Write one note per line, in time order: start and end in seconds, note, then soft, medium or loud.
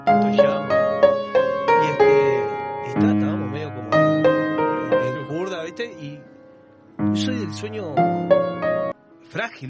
0.00 1.00 C#3 medium
0.07 2.96 G#3 medium
0.07 0.40 F5 loud
0.39 0.71 C#5 medium
0.70 1.03 D#5 medium
1.03 1.35 C#5 medium
1.35 1.67 C5 medium
1.68 2.00 A#4 loud
2.00 2.95 G#4 medium
2.96 4.90 G#2 medium
3.92 7.00 D#3 medium
3.92 4.26 D#5 loud
4.24 4.59 C5 medium
4.58 4.93 A#4 medium
4.92 5.96 C5 medium
6.99 8.91 G#2 medium
7.97 8.92 F3 soft
7.97 8.30 F5 medium
8.31 8.63 C#5 medium
8.62 8.92 D#5 medium